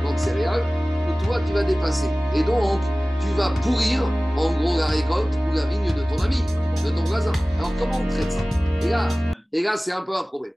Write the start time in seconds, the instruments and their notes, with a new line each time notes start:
Already playing: sub bass D#2, string section C#3 F#3 A#3 D#4 F4
0.23 mid tom
1.24 mid tom
1.52 sub bass C#2
1.58 string section G#3
2.08 string section C4
3.56 mid tom
4.88 mid tom
5.89 mid tom
6.18 sub bass D#2, string section C#3, kick, closed hi-hat
6.32 string section F#3
6.47 sub bass D#2, closed hi-hat
6.70 string section A#3
6.76 closed hi-hat
7.06 closed hi-hat
7.34 finger snap, kick, closed hi-hat
7.64 sub bass D#1, closed hi-hat
7.92 closed hi-hat
8.22 closed hi-hat, mid tom
8.39 mid tom
8.51 sub bass D#2, kick, closed hi-hat
8.80 sub bass D#2, closed hi-hat
9.10 closed hi-hat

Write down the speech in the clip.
plan de céréales, ou toi, tu vas dépasser. Et donc, tu vas pourrir, en gros, la récolte ou la vigne de ton ami, de ton voisin. Alors, comment on traite ça? Et là, et là c'est un peu un problème.